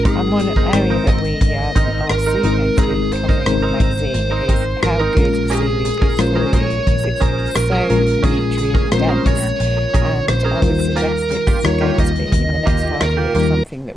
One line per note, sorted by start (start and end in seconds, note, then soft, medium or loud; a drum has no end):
0.05 0.54 G#1 loud
0.05 1.04 G#2 medium
0.05 0.70 G#3 medium
0.05 0.20 C4 medium
0.05 0.70 C4 medium
0.05 0.20 D#4 medium
0.05 0.70 D#4 medium
0.05 0.70 G#4 loud
0.05 0.20 A#4 medium
0.05 0.70 A#4 medium
0.05 kick loud
0.05 closed hi-hat medium
0.22 muted clean electric guitar stroke medium
0.39 muted clean electric guitar stroke soft
0.39 closed hi-hat medium
0.56 0.69 C4 soft
0.56 0.68 D#4 medium
0.56 0.68 A#4 medium
0.56 kick medium
0.73 0.98 G#1 loud
0.73 2.02 G#3 medium
0.73 2.03 C4 medium
0.73 2.03 D#4 medium
0.73 2.03 A#4 medium
0.73 1.08 C5 loud
0.73 muted clean electric guitar stroke soft
0.73 cross-stick loud
0.73 closed hi-hat medium
0.90 1.06 C4 medium
0.90 1.05 D#4 medium
0.90 1.05 A#4 medium
1.07 1.32 G#1 loud
1.07 1.19 C4 medium
1.07 1.19 D#4 medium
1.07 1.19 A#4 medium
1.07 2.06 D#5 medium
1.07 kick medium
1.07 closed hi-hat medium
1.24 muted clean electric guitar stroke soft
1.24 closed hi-hat soft
1.41 1.66 G#1 medium
1.41 muted clean electric guitar stroke soft
1.41 kick medium
1.41 closed hi-hat medium
1.58 muted clean electric guitar stroke soft
1.75 2.00 G#1 loud
1.75 1.90 C4 medium
1.75 1.91 D#4 medium
1.75 1.91 A#4 medium
1.75 kick medium
1.75 closed hi-hat medium
1.92 2.05 C4 soft
1.92 2.04 D#4 soft
1.92 2.04 A#4 medium
2.09 2.34 G#1 medium
2.09 2.78 A#4 medium
2.09 muted clean electric guitar stroke soft
2.09 cross-stick loud
2.09 closed hi-hat medium
2.26 2.42 C4 medium
2.26 2.42 D#4 medium
2.26 2.41 A#4 medium
2.43 2.68 G#1 medium
2.43 2.76 G#3 medium
2.43 2.55 C4 medium
2.43 2.76 C4 medium
2.43 2.55 D#4 medium
2.43 2.76 D#4 medium
2.43 2.56 A#4 medium
2.43 2.77 A#4 medium
2.43 closed hi-hat medium
2.61 muted clean electric guitar stroke soft
2.77 3.27 G#1 medium
2.77 3.76 G#2 medium
2.77 3.42 G#3 medium
2.77 2.92 C4 medium
2.77 3.43 C4 medium
2.77 2.93 D#4 medium
2.77 3.43 D#4 medium
2.77 3.10 G#4 medium
2.77 3.43 A#4 medium
2.77 2.93 A#4 medium
2.77 kick loud
2.77 closed hi-hat medium
2.95 muted clean electric guitar stroke soft
3.12 4.79 C5 loud
3.12 muted clean electric guitar stroke soft
3.12 closed hi-hat medium
3.29 3.41 C4 soft
3.29 3.41 D#4 medium
3.29 3.40 A#4 medium
3.29 kick medium
3.46 3.71 G#1 loud
3.46 4.75 G#3 medium
3.46 4.75 C4 medium
3.46 4.75 D#4 medium
3.46 4.76 A#4 medium
3.46 muted clean electric guitar stroke soft
3.46 cross-stick loud
3.46 closed hi-hat medium
3.62 3.78 C4 medium
3.62 3.78 D#4 medium
3.62 3.78 A#4 medium
3.80 4.05 G#1 medium
3.80 3.91 C4 medium
3.80 3.92 D#4 medium
3.80 3.92 A#4 medium
3.80 kick medium
3.80 closed hi-hat medium
3.97 muted clean electric guitar stroke soft
3.97 closed hi-hat soft
4.14 4.39 G#1 medium
4.14 muted clean electric guitar stroke soft
4.14 closed hi-hat medium
4.31 4.43 C4 soft
4.31 4.43 D#4 soft
4.31 4.43 A#4 medium
4.48 4.73 G#1 medium
4.48 4.63 C4 medium
4.48 4.63 D#4 medium
4.48 4.64 A#4 medium
4.48 kick medium
4.48 closed hi-hat medium
4.83 5.07 G#1 medium
4.83 5.53 A#4 medium
4.83 muted clean electric guitar stroke soft
4.83 cross-stick loud
4.83 closed hi-hat medium
5.00 5.15 C4 medium
5.00 5.15 D#4 medium
5.00 5.14 A#4 medium
5.16 5.90 A#1 medium
5.16 6.15 A#2 medium
5.16 6.13 G#3 medium
5.16 6.14 C#4 medium
5.16 6.14 F4 medium
5.16 6.14 A#4 medium
5.16 kick loud
5.16 closed hi-hat medium
5.34 muted clean electric guitar stroke soft
5.50 5.65 C#4 medium
5.50 5.65 G#4 medium
5.50 6.22 G#4 medium
5.50 5.66 A#4 medium
5.50 closed hi-hat medium
5.67 muted clean electric guitar stroke soft
5.85 muted clean electric guitar stroke soft
5.85 closed hi-hat medium
6.01 6.14 C#4 soft
6.01 6.13 G#4 soft
6.01 6.13 A#4 medium
6.01 kick medium
6.19 6.43 A#1 loud
6.19 7.48 G#3 medium
6.19 7.48 C#4 medium
6.19 7.48 F4 medium
6.19 7.49 A#4 medium
6.19 6.54 C5 loud
6.19 muted clean electric guitar stroke soft
6.19 cross-stick loud
6.19 closed hi-hat medium
6.35 6.51 C#4 medium
6.35 6.51 G#4 medium
6.35 6.50 A#4 medium
6.52 6.78 A#1 medium
6.52 6.64 C#4 medium
6.52 6.64 G#4 medium
6.52 6.65 A#4 medium
6.52 7.24 C#5 medium
6.52 kick medium
6.52 closed hi-hat medium
6.70 muted clean electric guitar stroke soft
6.70 closed hi-hat soft
6.87 7.12 A#1 loud
6.87 muted clean electric guitar stroke soft
6.87 kick medium
6.87 closed hi-hat medium
7.04 muted clean electric guitar stroke soft
7.20 7.46 A#1 medium
7.20 7.35 C#4 medium
7.20 7.36 G#4 medium
7.20 7.36 A#4 loud
7.20 7.56 C5 medium
7.20 kick medium
7.20 closed hi-hat medium
7.37 7.50 C#4 medium
7.37 7.50 G#4 medium
7.37 7.49 A#4 medium
7.55 7.80 A#1 medium
7.55 8.26 A#4 medium
7.55 muted clean electric guitar stroke soft
7.55 cross-stick loud
7.55 closed hi-hat medium
7.72 7.87 C#4 medium
7.72 7.87 G#4 medium
7.72 7.87 A#4 medium
7.89 8.14 A#1 medium
7.89 8.88 A#2 medium
7.89 8.21 G#3 medium
7.89 8.00 C#4 medium
7.89 8.22 C#4 medium
7.89 8.22 F4 medium
7.89 8.01 G#4 medium
7.89 8.01 A#4 medium
7.89 8.22 A#4 medium
7.89 closed hi-hat medium
8.06 muted clean electric guitar stroke soft
8.06 closed hi-hat soft
8.23 8.73 A#1 medium
8.23 8.88 G#3 medium
8.23 8.38 C#4 medium
8.23 8.88 C#4 medium
8.23 8.88 F4 medium
8.23 8.38 G#4 medium
8.23 8.88 G#4 medium
8.23 8.38 A#4 loud
8.23 8.88 A#4 medium
8.23 kick loud
8.23 closed hi-hat medium
8.40 muted clean electric guitar stroke soft
8.57 muted clean electric guitar stroke soft
8.57 closed hi-hat medium
8.74 8.86 C#4 medium
8.74 8.86 G#4 medium
8.74 8.86 A#4 medium
8.74 kick medium
8.91 9.16 A#1 medium
8.91 10.21 G#3 medium
8.91 8.98 C4 soft
8.91 10.21 F4 medium
8.91 10.21 A#4 medium
8.91 9.27 C5 medium
8.91 muted clean electric guitar stroke soft
8.91 cross-stick loud
8.91 closed hi-hat medium
8.98 10.24 C#4 medium
9.08 9.24 C#4 medium
9.08 9.24 G#4 medium
9.08 9.23 A#4 medium
9.26 9.50 A#1 medium
9.26 9.37 C#4 medium
9.26 9.37 G#4 medium
9.26 9.38 A#4 medium
9.26 10.25 C#5 medium
9.26 kick medium
9.26 closed hi-hat medium
9.43 muted clean electric guitar stroke soft
9.60 9.85 A#1 medium
9.60 muted clean electric guitar stroke soft
9.60 closed hi-hat medium
9.77 muted clean electric guitar stroke soft
9.94 10.19 A#1 medium
9.94 10.08 C#4 medium
9.94 10.09 G#4 medium
9.94 10.09 A#4 medium
9.94 kick medium
9.94 closed hi-hat medium
10.11 muted clean electric guitar stroke soft
10.27 10.53 A#1 medium
10.27 10.97 C5 medium
10.27 muted clean electric guitar stroke soft
10.27 cross-stick loud
10.27 closed hi-hat medium
10.45 10.60 C#4 medium
10.45 10.60 G#4 medium
10.45 10.59 A#4 medium
10.62 11.36 D#2 medium
10.62 11.60 D#3 medium
10.62 11.59 G3 medium
10.62 11.59 D#4 medium
10.62 11.59 F4 medium
10.62 11.59 A#4 medium
10.62 muted clean electric guitar stroke soft
10.62 kick loud
10.62 closed hi-hat medium
10.79 muted clean electric guitar stroke soft
10.79 closed hi-hat soft
10.96 11.11 A#3 medium
10.96 11.11 F4 medium
10.96 11.11 G4 medium
10.96 11.65 A#4 medium
10.96 closed hi-hat medium
11.30 muted clean electric guitar stroke soft
11.30 closed hi-hat medium
11.47 11.59 A#3 soft
11.47 11.59 F4 medium
11.47 11.59 G4 medium
11.47 kick medium
11.64 11.89 D#2 medium
11.64 12.93 G3 medium
11.64 12.93 D#4 medium
11.64 12.94 F4 medium
11.64 12.94 A#4 medium
11.64 11.97 C#5 loud
11.64 muted clean electric guitar stroke soft
11.64 cross-stick loud
11.64 closed hi-hat medium
11.81 11.97 A#3 medium
11.81 11.96 F4 medium
11.81 11.96 G4 medium
11.98 12.23 D#2 medium
11.98 12.10 A#3 medium
11.98 12.10 F4 medium
11.98 12.10 G4 medium
11.98 13.04 D#5 medium
11.98 kick medium
11.98 closed hi-hat medium
12.15 muted clean electric guitar stroke soft
12.15 closed hi-hat soft
12.32 12.57 D#2 medium
12.32 muted clean electric guitar stroke soft
12.32 kick medium
12.32 closed hi-hat medium
12.49 muted clean electric guitar stroke soft
12.66 12.91 D#2 medium
12.66 12.81 A#3 medium
12.66 12.81 F4 medium
12.66 12.81 G4 medium
12.66 kick medium
12.66 closed hi-hat medium
12.83 12.95 A#3 medium
12.83 12.95 F4 medium
12.83 12.95 G4 medium
13.01 13.25 D#2 medium
13.01 13.64 A#4 medium
13.01 muted clean electric guitar stroke soft
13.01 cross-stick loud
13.01 closed hi-hat medium
13.17 13.33 A#3 medium
13.17 13.32 F4 medium
13.17 13.32 G4 medium
13.34 13.59 D#2 medium
13.34 13.64 D#3 medium
13.34 13.64 G3 medium
13.34 13.46 A#3 medium
13.34 13.64 D#4 medium
13.34 13.46 F4 medium
13.34 13.64 F4 medium
13.34 13.46 G4 medium
13.34 13.64 A#4 medium
13.34 closed hi-hat medium
13.51 muted clean electric guitar stroke soft